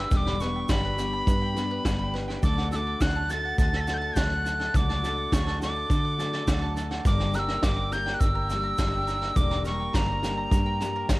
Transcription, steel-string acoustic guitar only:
0.00 0.10 G3 medium
0.00 0.11 B3 medium
0.00 0.12 D4 medium
0.00 0.11 G4 medium
0.10 0.40 G2 medium
0.10 0.40 D3 medium
0.10 0.40 G3 medium
0.10 0.41 B3 medium
0.10 0.40 D4 medium
0.10 0.38 G4 medium
0.39 0.66 G3 soft
0.39 0.68 B3 soft
0.39 0.69 D4 soft
0.39 0.69 G4 soft
0.68 0.97 G3 medium
0.68 0.97 B3 medium
0.68 0.96 D4 medium
0.68 0.95 G4 medium
0.96 1.56 G3 soft
0.96 1.55 B3 soft
0.96 1.55 D4 soft
0.96 1.53 G4 medium
1.54 1.83 G3 soft
1.54 1.85 B3 medium
1.54 1.85 D4 medium
1.54 1.84 G4 medium
1.84 2.42 G3 medium
1.84 2.43 B3 medium
1.84 2.43 D4 medium
1.84 2.44 G4 medium
2.42 2.71 D3 medium
2.42 2.72 F#3 medium
2.42 2.72 A3 medium
2.42 2.72 D4 medium
2.42 2.70 F#4 medium
2.71 3.00 A3 soft
2.71 3.01 D4 medium
2.71 3.00 F#4 medium
2.99 3.29 F#3 medium
2.99 3.30 A3 medium
2.99 3.30 D4 medium
2.99 3.28 F#4 medium
3.29 3.89 A3 soft
3.29 3.88 D4 soft
3.29 3.86 F#4 medium
3.87 4.15 A3 soft
3.87 4.16 D4 soft
3.87 4.16 F#4 soft
4.15 4.73 F#3 medium
4.15 4.74 A3 medium
4.15 4.76 D4 medium
4.15 4.75 F#4 medium
4.75 5.03 D3 medium
4.75 5.04 F#3 medium
4.75 5.04 A3 medium
4.75 5.03 D4 medium
4.75 5.02 F#4 medium
5.03 5.32 A3 soft
5.03 5.33 D4 soft
5.03 5.32 F#4 soft
5.32 5.61 F#3 medium
5.32 5.61 A3 medium
5.32 5.61 D4 medium
5.32 5.59 F#4 medium
5.60 6.20 A3 soft
5.60 6.19 D4 soft
5.60 6.17 F#4 medium
6.18 6.47 A3 soft
6.18 6.47 D4 soft
6.18 6.47 F#4 soft
6.46 7.05 F#3 medium
6.46 7.05 A3 medium
6.46 7.06 D4 medium
6.46 7.06 F#4 medium
7.04 7.34 G2 medium
7.04 7.34 D3 medium
7.04 7.34 G3 medium
7.04 7.34 A#3 medium
7.04 7.35 D4 medium
7.04 7.33 G4 medium
7.35 7.62 G3 soft
7.35 7.63 A#3 soft
7.35 7.64 D4 soft
7.35 7.63 G4 soft
7.63 7.92 G3 medium
7.63 7.92 A#3 medium
7.63 7.91 D4 medium
7.63 7.90 G4 medium
7.91 8.51 G3 soft
7.91 8.51 A#3 soft
7.91 8.50 D4 soft
7.91 8.48 G4 soft
8.50 8.77 G3 soft
8.50 8.79 A#3 soft
8.50 8.79 D4 soft
8.50 8.79 G4 soft
8.78 9.35 G3 medium
8.78 9.35 A#3 medium
8.78 9.35 D4 medium
8.78 9.36 G4 medium
9.35 9.64 G2 medium
9.35 9.65 D3 medium
9.35 9.65 G3 medium
9.35 9.65 A#3 medium
9.35 9.64 D4 medium
9.35 9.63 G4 medium
9.64 9.92 G3 soft
9.64 9.93 A#3 soft
9.64 9.94 D4 soft
9.64 9.94 G4 medium
9.93 10.22 G3 medium
9.93 10.23 A#3 medium
9.93 10.23 D4 medium
9.93 10.21 G4 medium
10.22 10.82 A#3 soft
10.22 10.81 D4 soft
10.22 10.80 G4 medium
10.26 10.82 G3 soft
10.81 11.08 G3 medium
10.81 11.10 A#3 medium
10.81 11.10 D4 medium
10.81 11.10 G4 medium
11.09 11.20 G3 medium
11.09 11.20 A#3 medium
11.09 11.20 D4 medium
11.09 11.20 G4 medium

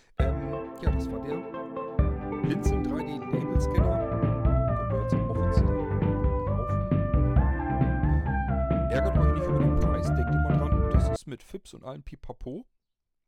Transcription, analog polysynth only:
0.20 1.95 C4 medium
0.20 1.95 E4 medium
0.20 1.95 A4 medium
1.99 3.74 B3 medium
1.99 3.74 D4 medium
1.99 3.74 G4 medium
3.78 4.52 C4 medium
3.78 4.52 E4 medium
3.78 4.52 A4 medium
5.35 5.53 C4 medium
5.35 5.53 E4 medium
5.35 5.53 A4 medium
5.57 6.31 D4 medium
5.57 6.31 G4 medium
7.14 7.32 D4 medium
7.14 7.32 G4 medium
7.14 7.32 B4 medium
7.36 8.11 D4 medium
7.36 8.11 E4 medium
7.36 8.11 C5 medium
8.93 9.12 D4 medium
8.93 9.12 E4 medium
8.93 9.12 C5 medium
9.15 9.90 D4 medium
9.15 9.90 F4 medium
9.15 9.90 A4 medium
10.72 10.91 D4 medium
10.72 10.91 F4 medium
10.72 10.91 A4 medium
10.94 11.16 C4 medium
10.94 11.16 E4 medium
10.94 11.16 A4 medium

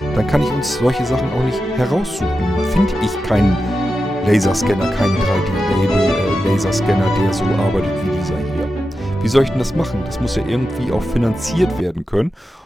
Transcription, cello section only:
0.00 0.65 F#4 medium
0.69 1.06 B4 medium
1.06 1.81 A4 medium
1.81 2.19 G4 medium
2.19 2.56 F#4 medium
2.57 2.94 A4 medium
2.95 3.31 F#4 medium
3.32 4.42 D4 medium
4.43 4.80 E4 medium
4.80 5.16 G4 medium
5.17 5.53 A4 medium
5.53 5.88 B4 medium
5.89 6.26 G#4 medium
6.26 6.99 E4 medium
7.01 7.39 D4 medium
7.39 7.78 E4 medium
7.79 8.75 F#4 medium
8.97 9.32 G2 soft
9.34 9.71 A2 soft
9.72 10.09 B2 soft
10.10 10.47 C3 soft
10.47 10.84 D3 soft
10.84 11.21 E3 soft
11.22 11.58 D3 soft
11.58 11.80 B2 soft

